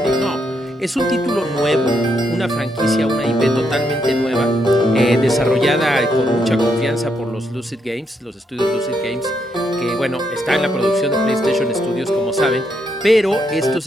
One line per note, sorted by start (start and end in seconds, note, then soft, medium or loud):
0.05 0.71 C3 medium
0.05 0.14 D#5 medium
0.13 0.20 F5 medium
0.22 0.99 D#5 loud
0.98 1.30 F3 medium
0.98 1.25 C5 medium
1.29 1.53 D5 loud
1.42 1.56 D#3 medium
1.57 1.71 D3 medium
1.57 1.83 D#5 loud
1.71 1.86 C3 medium
1.86 2.52 A#2 medium
1.86 2.02 F5 loud
2.04 2.18 G5 medium
2.18 2.44 F5 loud
2.50 2.75 D5 loud
2.78 3.11 A2 medium
2.78 3.10 C5 loud
3.10 3.36 D5 loud
3.24 3.39 A#2 medium
3.40 3.55 C3 medium
3.40 3.72 D#5 loud
3.56 3.70 D#3 medium
3.71 3.93 D3 medium
3.71 3.87 F5 loud
3.90 4.03 G5 medium
4.03 4.25 C3 medium
4.03 4.30 F5 loud
4.33 4.56 A#2 medium
4.33 4.66 D5 loud
4.65 4.80 G2 medium
4.65 4.93 G4 medium
4.80 4.95 A2 medium
4.96 5.11 A#2 medium
4.96 5.29 A4 loud
5.12 5.27 C3 medium
5.28 5.43 D3 medium
5.28 5.56 A#4 loud
5.45 5.60 G3 medium
5.61 5.76 F3 medium
5.61 5.78 C5 loud
5.78 5.93 D#3 medium
5.78 5.95 D5 medium
5.95 6.09 D3 medium
5.95 6.50 C5 medium
6.11 6.26 C3 medium
6.27 6.42 A#2 medium
6.42 6.58 A2 medium
6.59 7.30 A#2 medium
6.59 7.39 A#3 soft
6.59 7.40 D4 soft
6.59 7.45 A#4 medium
8.59 9.28 G3 medium
8.59 10.46 D4 soft
8.59 8.92 A4 medium
8.93 9.19 A#4 medium
9.24 9.51 C5 medium
9.54 10.23 F3 soft
9.54 9.71 D5 medium
9.73 9.88 D#5 medium
9.88 10.14 D5 medium
10.19 10.35 C5 medium
10.36 10.51 A#4 medium
10.49 10.72 F#3 soft
10.49 11.40 D4 soft
10.49 10.77 A4 medium
10.81 11.04 G3 medium
10.81 11.14 D5 medium
11.12 11.35 A3 medium
11.12 11.29 C5 medium
11.29 11.45 A4 medium
11.43 11.66 G3 medium
11.43 12.38 A#4 medium
11.75 11.98 F3 soft
12.07 12.29 G3 medium
12.37 13.05 D#3 medium
12.37 13.78 G4 soft
12.37 12.70 C5 medium
12.70 12.85 D#5 medium
12.86 13.01 G5 medium
13.01 13.27 F5 medium
13.31 13.54 D3 medium
13.31 13.48 G5 medium
13.49 13.63 A5 medium
13.62 13.78 C3 medium
13.62 13.78 G5 medium